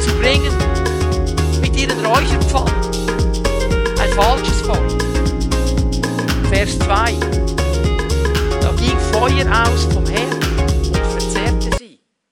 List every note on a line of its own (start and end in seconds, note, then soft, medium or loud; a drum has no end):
0.00 0.59 D#3 loud
0.00 0.60 C#4 loud
0.00 1.01 F4 loud
0.00 0.61 F#4 loud
0.00 0.52 G#4 loud
0.00 0.62 G#4 loud
0.08 0.31 D#2 loud
0.08 kick medium
0.08 clap loud
0.08 shaker medium
0.23 0.35 F4 medium
0.23 0.35 F#4 medium
0.23 0.35 G#4 medium
0.23 0.35 C#5 medium
0.23 shaker medium
0.34 0.47 D#2 loud
0.34 kick medium
0.34 open hi-hat soft
0.34 shaker medium
0.49 0.62 C#2 loud
0.49 1.27 F#4 medium
0.49 shaker medium
0.59 0.96 D#2 loud
0.59 0.92 D#3 loud
0.59 0.92 C#4 medium
0.59 0.76 F4 loud
0.59 0.76 F#4 medium
0.59 0.93 F#4 medium
0.59 0.76 G#4 medium
0.59 0.93 G#4 loud
0.59 0.76 C#5 loud
0.59 0.92 F5 loud
0.59 kick loud
0.59 shaker medium
0.75 shaker medium
0.86 cross-stick loud
0.86 open hi-hat medium
0.86 shaker medium
1.00 1.33 D#2 loud
1.00 1.31 D#3 medium
1.00 1.31 C#4 medium
1.00 1.13 F4 medium
1.00 1.31 F4 medium
1.00 1.13 F#4 medium
1.00 1.32 F#4 medium
1.00 1.13 G#4 medium
1.00 1.32 G#4 medium
1.00 1.13 C#5 medium
1.00 shaker medium
1.12 kick loud
1.12 shaker medium
1.27 shaker medium
1.37 1.83 D#2 loud
1.37 1.80 D#3 medium
1.37 1.81 C#4 medium
1.37 1.53 F4 medium
1.37 1.81 F4 medium
1.37 1.53 F#4 medium
1.37 1.81 F#4 medium
1.37 1.53 G#4 medium
1.37 1.82 A#4 loud
1.37 1.53 C#5 medium
1.37 open hi-hat medium
1.37 shaker medium
1.53 shaker medium
1.64 kick loud
1.64 shaker medium
1.79 shaker medium
1.89 2.53 D#3 loud
1.89 2.53 C#4 medium
1.89 2.54 F4 medium
1.89 2.54 F#4 medium
1.89 1.98 G4 medium
1.89 2.14 A#5 medium
1.89 cross-stick loud
1.89 open hi-hat medium
1.89 shaker medium
1.98 2.57 G#4 loud
2.05 cross-stick loud
2.05 shaker medium
2.15 2.40 G#5 medium
2.15 kick medium
2.15 clap loud
2.15 shaker medium
2.30 2.40 C#2 medium
2.30 2.42 F4 medium
2.30 2.42 F#4 medium
2.30 2.42 G#4 medium
2.30 2.42 C#5 medium
2.30 2.41 F5 medium
2.30 shaker medium
2.41 2.69 C#2 loud
2.41 2.56 C#5 medium
2.41 2.66 D#5 medium
2.41 kick loud
2.41 open hi-hat soft
2.41 shaker medium
2.57 2.68 A#4 medium
2.57 shaker medium
2.66 3.41 F1 loud
2.66 3.30 F3 loud
2.66 2.83 D#4 loud
2.66 3.31 D#4 loud
2.66 2.83 G4 medium
2.66 3.31 G4 loud
2.66 2.83 G#4 medium
2.66 3.31 G#4 loud
2.66 2.83 A#4 loud
2.66 3.32 A#4 loud
2.66 kick loud
2.66 shaker medium
2.82 shaker medium
2.93 open hi-hat medium
2.93 shaker medium
3.08 3.19 D#4 medium
3.08 3.20 G4 medium
3.08 3.20 G#4 medium
3.08 3.20 A#4 medium
3.08 cross-stick loud
3.08 shaker medium
3.19 kick loud
3.19 shaker medium
3.34 shaker medium
3.44 3.90 F1 loud
3.44 4.28 F3 medium
3.44 3.60 D#4 medium
3.44 4.28 D#4 medium
3.44 3.60 G4 medium
3.44 4.29 G4 medium
3.44 3.60 G#4 medium
3.44 4.29 G#4 medium
3.44 3.60 A#4 medium
3.44 4.29 A#4 medium
3.44 3.59 C#5 loud
3.44 cross-stick medium
3.44 open hi-hat medium
3.44 shaker medium
3.60 3.65 C5 loud
3.60 shaker medium
3.71 3.99 A#4 loud
3.71 kick loud
3.71 shaker medium
3.86 cross-stick loud
3.86 shaker medium
3.96 4.19 F1 medium
3.96 4.12 C5 loud
3.96 open hi-hat medium
3.96 shaker loud
4.12 4.66 A#4 loud
4.12 cross-stick loud
4.12 shaker medium
4.22 4.45 F#1 medium
4.22 kick medium
4.22 clap loud
4.22 shaker medium
4.37 4.49 D#4 medium
4.37 4.49 G4 medium
4.37 4.49 G#4 medium
4.37 4.49 A#4 medium
4.37 shaker medium
4.48 4.61 F#1 loud
4.48 kick medium
4.48 open hi-hat soft
4.48 shaker medium
4.63 4.72 F1 medium
4.63 5.41 G#4 medium
4.63 shaker medium
4.73 5.09 A#1 loud
4.73 5.05 A#2 loud
4.73 5.06 F3 medium
4.73 5.06 C4 medium
4.73 4.89 C#4 loud
4.73 5.06 C#4 medium
4.73 4.90 D#4 medium
4.73 5.07 D#4 loud
4.73 4.90 G#4 medium
4.73 5.07 G#4 loud
4.73 4.90 C5 loud
4.73 kick loud
4.73 shaker medium
4.89 shaker medium
5.00 cross-stick loud
5.00 open hi-hat medium
5.00 shaker loud
5.14 5.47 A#1 loud
5.14 5.45 A#2 medium
5.14 5.45 F3 medium
5.14 5.45 C4 medium
5.14 5.26 C#4 medium
5.14 5.45 C#4 medium
5.14 5.27 D#4 medium
5.14 5.46 D#4 medium
5.14 5.46 F4 medium
5.14 5.27 G#4 medium
5.14 5.27 C5 medium
5.14 shaker medium
5.26 kick loud
5.26 shaker medium
5.41 shaker medium
5.51 5.96 A#1 loud
5.51 5.94 A#2 medium
5.51 5.94 F3 medium
5.51 5.95 C4 medium
5.51 5.67 C#4 medium
5.51 5.95 C#4 medium
5.51 5.67 D#4 medium
5.51 5.95 D#4 medium
5.51 5.67 G#4 medium
5.51 5.96 G#4 loud
5.51 5.67 C5 medium
5.51 open hi-hat medium
5.51 shaker medium
5.67 shaker medium
5.78 kick loud
5.78 shaker medium
5.93 shaker medium
6.03 6.67 A#2 loud
6.03 6.67 F3 medium
6.03 6.67 C4 medium
6.03 6.67 C#4 medium
6.03 6.68 D#4 medium
6.03 6.68 G#4 loud
6.03 cross-stick loud
6.03 open hi-hat medium
6.03 shaker medium
6.19 cross-stick loud
6.19 shaker medium
6.29 kick medium
6.29 clap loud
6.29 shaker medium
6.44 6.53 G#1 loud
6.44 6.56 C#4 medium
6.44 6.56 D#4 medium
6.44 6.56 G#4 medium
6.44 6.56 C5 medium
6.44 mid tom loud
6.44 shaker medium
6.55 6.77 G#1 loud
6.55 kick medium
6.55 open hi-hat medium
6.55 shaker medium
6.70 shaker medium
6.80 7.54 D#2 loud
6.80 7.44 D#3 loud
6.80 7.45 C#4 loud
6.80 6.96 F4 loud
6.80 7.45 F4 loud
6.80 6.96 F#4 medium
6.80 7.45 F#4 loud
6.80 6.96 G#4 medium
6.80 7.46 G#4 loud
6.80 6.97 C#5 loud
6.80 kick loud
6.80 shaker medium
6.96 shaker medium
7.07 open hi-hat medium
7.07 shaker loud
7.21 7.33 F4 medium
7.21 7.33 F#4 medium
7.21 7.33 G#4 medium
7.21 7.34 C#5 medium
7.21 cross-stick loud
7.21 shaker medium
7.32 kick loud
7.32 shaker medium
7.47 shaker medium
7.58 8.03 C#2 medium
7.58 8.42 D#3 medium
7.58 8.42 C#4 medium
7.58 7.74 F4 medium
7.58 8.42 F4 medium
7.58 7.74 F#4 medium
7.58 8.43 F#4 medium
7.58 7.74 G#4 medium
7.58 8.43 G#4 medium
7.58 7.74 C#5 medium
7.58 7.75 C#5 loud
7.58 cross-stick medium
7.58 open hi-hat medium
7.58 shaker medium
7.73 7.84 A#4 medium
7.73 shaker medium
7.84 8.12 G#4 loud
7.84 kick loud
7.84 shaker medium
7.99 cross-stick loud
7.99 shaker medium
8.10 8.37 C#2 loud
8.10 8.27 A#4 loud
8.10 open hi-hat medium
8.10 shaker loud
8.25 8.77 G#4 medium
8.25 cross-stick loud
8.25 shaker medium
8.36 8.58 D#2 loud
8.36 kick medium
8.36 clap loud
8.36 shaker medium
8.51 8.63 F4 medium
8.51 8.63 F#4 medium
8.51 8.63 G#4 medium
8.51 8.63 C#5 medium
8.51 shaker medium
8.62 8.75 D#2 loud
8.62 kick medium
8.62 open hi-hat soft
8.62 shaker medium
8.77 8.89 C#2 medium
8.77 9.51 F#4 medium
8.77 shaker medium
8.87 9.23 D#2 loud
8.87 9.19 D#3 loud
8.87 9.20 C#4 medium
8.87 9.03 F4 loud
8.87 9.03 F#4 medium
8.87 9.20 F#4 loud
8.87 9.03 G#4 medium
8.87 9.21 G#4 loud
8.87 9.04 C#5 loud
8.87 9.20 F5 medium
8.87 kick loud
8.87 shaker medium
9.02 shaker medium
9.13 cross-stick loud
9.13 open hi-hat medium
9.13 shaker loud
9.28 9.60 D#2 loud
9.28 9.59 D#3 medium
9.28 9.59 C#4 medium
9.28 9.40 F4 medium
9.28 9.59 F4 medium
9.28 9.40 F#4 medium
9.28 9.60 F#4 medium
9.28 9.40 G#4 medium
9.28 9.60 A#4 medium
9.28 9.40 C#5 medium
9.28 shaker medium
9.39 kick loud
9.39 shaker medium
9.54 shaker medium
9.65 10.10 D#2 loud
9.65 10.08 D#3 medium
9.65 10.08 C#4 medium
9.65 9.81 F4 medium
9.65 10.09 F4 medium
9.65 9.81 F#4 medium
9.65 10.09 F#4 medium
9.65 9.81 G#4 medium
9.65 10.09 G#4 loud
9.65 9.81 C#5 medium
9.65 open hi-hat medium
9.65 shaker medium
9.80 shaker medium
9.91 kick loud
9.91 shaker medium
10.06 shaker medium
10.16 10.80 D#3 medium
10.16 10.81 C#4 medium
10.16 10.81 F4 medium
10.16 10.81 F#4 medium
10.16 10.82 G#4 loud
10.16 cross-stick loud
10.16 open hi-hat medium
10.16 shaker medium
10.32 cross-stick loud
10.32 shaker medium
10.42 kick medium
10.42 clap loud
10.42 shaker medium
10.58 10.67 C#2 medium
10.58 10.70 F4 medium
10.58 10.70 F#4 medium
10.58 10.70 G#4 medium
10.58 10.70 C#5 medium
10.58 shaker medium
10.68 10.96 C#2 loud
10.68 kick medium
10.68 open hi-hat soft
10.68 shaker medium
10.84 shaker medium
10.94 11.68 F1 loud
10.94 11.58 F3 loud
10.94 11.10 D#4 loud
10.94 11.58 D#4 loud
10.94 11.10 G4 medium
10.94 11.59 G4 loud
10.94 11.10 G#4 medium
10.94 11.59 G#4 loud
10.94 11.10 A#4 loud
10.94 11.59 A#4 loud
10.94 kick loud
10.94 shaker medium
11.09 shaker medium
11.20 open hi-hat medium
11.20 shaker loud
11.35 11.47 D#4 medium
11.35 11.47 G4 medium
11.35 11.47 G#4 medium
11.35 11.47 A#4 medium
11.35 cross-stick loud
11.35 shaker medium
11.46 kick loud
11.46 shaker medium
11.61 shaker medium
11.71 11.78 F1 loud
11.71 11.78 F3 medium
11.71 11.78 D#4 medium
11.71 11.78 G4 medium
11.71 11.78 G#4 medium
11.71 11.78 A#4 medium
11.71 11.78 C#5 loud
11.71 cross-stick medium
11.71 open hi-hat medium
11.71 shaker medium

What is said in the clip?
sie bringen mit ihren Räucherpfannen ein falsches Feuer. Vers 2. Da ging Feuer aus vom Herrn und verzehrte sie.